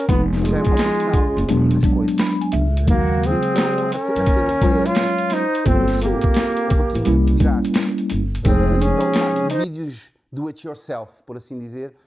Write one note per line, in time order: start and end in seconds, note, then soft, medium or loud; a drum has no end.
0.08 0.53 F1 loud
0.08 1.13 F3 medium
0.08 1.13 G#3 medium
0.08 0.22 B3 medium
0.08 1.14 B3 medium
0.08 1.14 D#4 medium
0.08 0.16 F4 medium
0.08 kick loud
0.08 closed hi-hat medium
0.33 snare soft
0.39 1.83 G#3 medium
0.39 0.45 B3 medium
0.39 0.46 F#4 soft
0.44 1.84 F4 medium
0.44 closed hi-hat medium
0.65 kick medium
0.65 closed hi-hat soft
0.77 snare loud
0.77 closed hi-hat medium
1.00 closed hi-hat soft
1.13 kick medium
1.13 closed hi-hat medium
1.36 1.46 F#1 medium
1.36 closed hi-hat soft
1.48 1.75 E1 medium
1.48 1.78 F#3 medium
1.48 1.79 G#3 medium
1.48 1.79 B3 medium
1.48 1.79 D4 loud
1.48 closed hi-hat medium
1.71 closed hi-hat soft
1.83 2.64 F#3 medium
1.83 2.64 G#3 medium
1.83 2.64 B3 medium
1.83 2.65 D4 loud
1.83 kick medium
1.83 closed hi-hat medium
2.08 closed hi-hat medium
2.18 2.40 B5 medium
2.18 snare loud
2.18 closed hi-hat medium
2.41 2.53 G#5 medium
2.41 closed hi-hat soft
2.52 2.88 C#2 medium
2.52 2.85 E5 medium
2.52 closed hi-hat medium
2.77 closed hi-hat soft
2.87 3.32 D#2 loud
2.87 3.92 C#3 medium
2.87 3.92 F#3 medium
2.87 3.92 G#3 medium
2.87 3.27 A#3 medium
2.87 2.97 D#4 medium
2.87 3.28 F#4 medium
2.87 kick loud
2.87 closed hi-hat medium
2.95 3.96 F5 medium
3.23 3.94 C4 loud
3.23 3.94 G#4 medium
3.23 closed hi-hat medium
3.43 closed hi-hat soft
3.56 snare loud
3.56 closed hi-hat loud
3.78 closed hi-hat soft
3.92 4.87 C#4 loud
3.92 4.88 A#4 medium
3.92 closed hi-hat medium
4.15 4.25 F#2 medium
4.15 closed hi-hat soft
4.26 4.54 D#2 medium
4.26 kick medium
4.26 closed hi-hat medium
4.49 closed hi-hat soft
4.62 5.43 F#3 medium
4.62 5.43 G#3 medium
4.62 5.43 C#4 medium
4.62 5.43 F4 medium
4.62 kick medium
4.62 closed hi-hat medium
4.86 5.35 F4 loud
4.86 5.34 C#5 medium
4.86 closed hi-hat medium
4.95 snare loud
4.95 closed hi-hat medium
5.18 closed hi-hat soft
5.30 5.66 D#4 medium
5.30 5.67 C5 medium
5.30 snare soft
5.30 closed hi-hat medium
5.55 closed hi-hat soft
5.65 6.11 G1 medium
5.65 6.71 A#3 medium
5.65 6.71 C4 medium
5.65 6.00 C4 medium
5.65 6.71 F4 medium
5.65 6.70 A4 medium
5.65 6.00 A4 medium
5.65 kick medium
5.65 closed hi-hat medium
5.88 snare soft
5.88 closed hi-hat soft
6.02 7.38 A#3 medium
6.02 7.38 G4 medium
6.02 closed hi-hat medium
6.21 kick medium
6.21 closed hi-hat soft
6.34 snare loud
6.34 closed hi-hat medium
6.57 closed hi-hat soft
6.70 kick medium
6.70 closed hi-hat medium
6.94 7.04 A1 medium
6.94 closed hi-hat soft
7.05 7.33 C2 medium
7.05 7.36 G3 medium
7.05 7.37 A#3 medium
7.05 7.37 C#4 medium
7.05 7.37 E4 loud
7.05 closed hi-hat medium
7.27 closed hi-hat soft
7.40 8.21 G3 medium
7.40 8.22 A#3 medium
7.40 8.22 C#4 medium
7.40 8.22 E4 medium
7.40 kick medium
7.40 closed hi-hat medium
7.65 closed hi-hat medium
7.74 snare loud
7.74 closed hi-hat medium
7.98 closed hi-hat soft
8.10 8.38 G1 medium
8.10 closed hi-hat medium
8.35 closed hi-hat soft
8.44 8.90 F1 loud
8.44 9.49 F3 medium
8.44 9.50 G#3 medium
8.44 8.83 C4 medium
8.44 9.50 D#4 medium
8.44 8.80 G#4 medium
8.44 9.50 C5 medium
8.44 kick loud
8.44 closed hi-hat medium
8.80 9.50 C#4 medium
8.80 9.50 G#4 medium
8.80 closed hi-hat medium
9.01 closed hi-hat soft
9.13 snare loud
9.13 closed hi-hat medium
9.36 closed hi-hat soft
9.50 9.64 D#4 loud
9.50 9.64 C5 medium
9.50 closed hi-hat medium